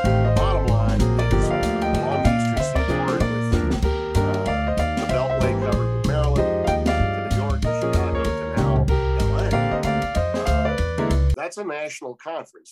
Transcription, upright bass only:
X:1
M:4/4
L:1/8
Q:"Swing" 1/4=190
K:Bbmix
V:1 name="Upright bass" clef=bass
=A,,,2 G,,,2 _A,,,2 B,,,2 | G,,, z D,,2 G,,2 B,,2 | D, z C,2 B,,2 (3F,, D,, B,,, | [K:Eb] E,,2 G,,2 D,,2 E,,2 |
C,,2 A,,,2 B,,,2 C,,2 | F,,2 E,,2 G,,2 A,,2 | B,,2 F,,2 E,,2 _D,,2 | C,,2 A,,,2 B,,, z D,, z |
F,,2 D,,2 =E,,2 _D,,2 |]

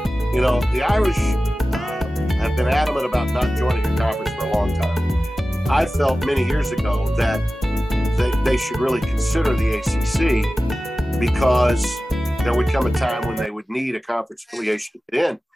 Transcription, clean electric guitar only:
X:1
M:4/4
L:1/16
Q:1/4=107
K:A
V:1 name="Clean electric guitar"
B4 A3 G4 z F4 | A4 B2 E2 F2 A4 G2- | G2 B4 d6 B4 | c3 c3 A2 A2 B2 B4 |
c3 c3 A2 A2 B2 F4 | A4 B2 E2 F2 A2 F4 |]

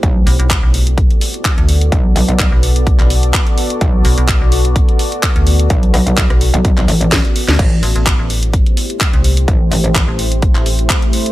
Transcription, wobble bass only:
X:1
M:4/4
L:1/16
Q:"Swing 16ths" 1/4=127
K:Bphr
V:1 name="Wobble bass" clef=bass
B,,,2 z12 z2 | B,,,2 B,,,3 z8 z3 | B,,,2 z12 z2 | B,,,2 B,,,3 z2 B,,,3 A,,,3 z3 |
A,,,2 z12 z2 | A,,,2 A,,,3 z8 z3 |]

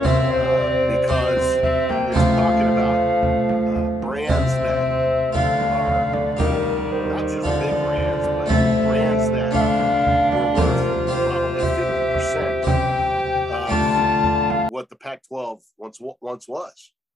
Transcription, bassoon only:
X:1
M:4/4
L:1/8
Q:1/4=114
K:Cmix
V:1 name="Bassoon" clef=bass
C,8 | F,6- F, z | C,4 D,4 | _E,4 D,4 |
C,4 D,4 | C,8- | C,3 z D,4 |]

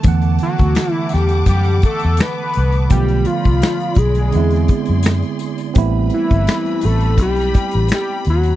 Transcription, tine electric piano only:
X:1
M:4/4
L:1/8
Q:"Swing 16ths" 1/4=84
K:Em
V:1 name="Tine electric piano"
[D,E,A,B,f]8 | [D,=F,A,B,=F]4 [D,^G,B,CE]4 | [G,A,B,CE]8 |]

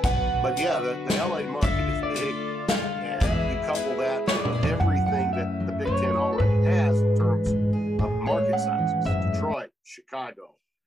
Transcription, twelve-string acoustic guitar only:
X:1
M:3/4
L:1/8
Q:1/4=113
K:Emix
V:1 name="Twelve-string acoustic guitar"
[B,,F,DFB]2 [F,DFB]2 [F,DFB]2 | [D,A,D=FA]2 [A,DFA]2 [A,DFA]2 | [E,G,B,EG]2 [G,B,EG]2 [G,B,EG] [B,EG] | z6 |
z6 | z6 |]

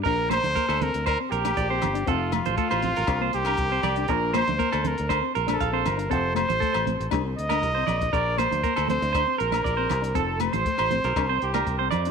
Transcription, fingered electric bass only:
X:1
M:4/4
L:1/16
Q:1/4=119
K:Bb
V:1 name="Fingered electric bass" clef=bass
B,,,3 D,, z D,,2 D,,2 z B,,,2 B,,,2 G,,,2 | F,,,3 A,,, z A,,,2 A,,, C,,2 C,,2 C,,2 C,,2 | B,,,3 D,, z D,,2 D,,2 z B,,,2 B,,,2 G,,,2 | F,,,3 A,,, z A,,,2 A,,, C,,2 D,,2 C,,2 B,,,2 |
B,,,3 D,, z D,,2 D,,2 z B,,,2 B,,,2 C,,2 | F,,,3 A,,, z A,,,2 _C,, =C,,2 C,,2 C,,2 F,,2 |]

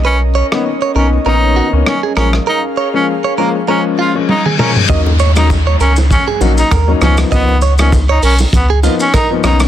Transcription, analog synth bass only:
X:1
M:4/4
L:1/16
Q:"Swing 16ths" 1/4=99
K:Dbmix
V:1 name="Analog synth bass" clef=bass
=B,,,4 z2 B,,,2 ^A,,,3 ^C,, z2 _B,,,2 | z16 | E,,6 D,,3 z B,,,2 E,,2 D,,2 | D,,6 C,,2 D,,3 z3 =B,,,2 |]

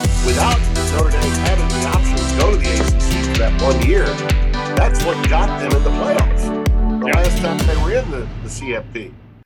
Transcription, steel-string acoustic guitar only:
X:1
M:4/4
L:1/16
Q:1/4=127
K:Em
V:1 name="Steel-string acoustic guitar" clef=bass
[E,G,B,G]8- [E,G,B,G]2 [E,G,B,G]6 | [E,G,CG]8- [E,G,CG]2 [E,G,CG]6 | [D,G,B,G]8- [D,G,B,G]2 [D,G,B,G]6 | [D,F,A,F]8- [D,F,A,F]2 z3 [D,F,A,E] [D,F,A,F]2 |
[E,G,B,G]2 z12 z2 |]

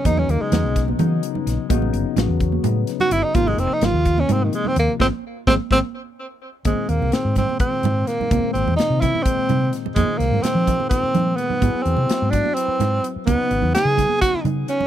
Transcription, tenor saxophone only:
X:1
M:7/8
L:1/16
Q:1/4=127
K:Cphr
V:1 name="Tenor saxophone"
^D _D B, ^G,4 z6 z | z8 z3 ^F =E _E | F A, C E F3 D C E, A, C B,2 | C2 z2 C2 C2 z6 |
A,2 B,2 C2 C2 C4 B,2- | B,2 C2 ^D2 =E2 C4 z2 | A,2 B,2 C4 C4 _C2- | _C2 =C4 =D2 C4 z2 |
_C4 A4 _G2 z2 D2 |]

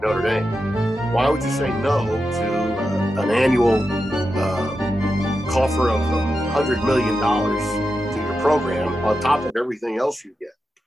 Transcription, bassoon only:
X:1
M:6/8
L:1/8
Q:3/8=89
K:Gdor
V:1 name="Bassoon" clef=bass
F, A, G, A, B, C | ^C G, A, F,3 | G, G, G, G, G, G, | ^F, F, F, G, G, G, |
[K:Cm] G,6 | A,6 | A,3 A,3 |]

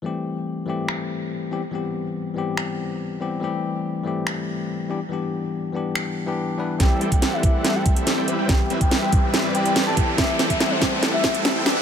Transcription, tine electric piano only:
X:1
M:4/4
L:1/16
Q:1/4=142
K:Ador
V:1 name="Tine electric piano"
[E,G,A,CG]6 [E,G,A,CG]8 [E,G,B,CG] z | [E,G,B,CG]6 [E,G,B,CG]8 [E,G,B,CG] z | [E,G,A,CG]6 [E,G,A,CG]8 [E,G,B,DG] z | [E,G,B,DG]6 [E,G,B,DG]4- [E,G,B,DG] [E,G,B,DG]3 [E,G,B,DB]2 |
[E,G,A,CG]6 [E,G,A,CG]8 [E,G,B,CG] z | [E,G,B,CG]6 [E,G,CGB]8 [E,G,B,CG] z | [E,G,A,CG]6 [E,G,A,CG]8 [E,G,B,DG] z |]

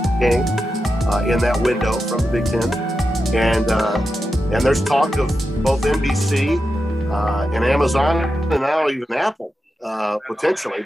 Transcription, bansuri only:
X:1
M:4/4
L:1/8
Q:"Swing 16ths" 1/4=112
K:Dmix
V:1 name="Bansuri"
g f2 e3 c2 | d2 f2 d2 B2 | A6 z2 | d B3 A c B2 |]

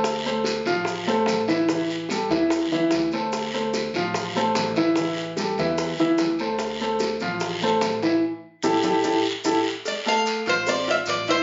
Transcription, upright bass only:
X:1
M:4/4
L:1/8
Q:1/4=147
K:Dm
V:1 name="Upright bass" clef=bass
D,,3 A,,,3 A,,,2- | A,,,3 E,,2 E,, D,,2- | D,,3 A,,,3 A,,,2- | A,,,3 E,,2 E,, D,,2- |
D,,3 A,,,3 A,,,2 | z2 A,,, A,,, A,,, z A,,, z | z3 A,,,3 A,,,2 |]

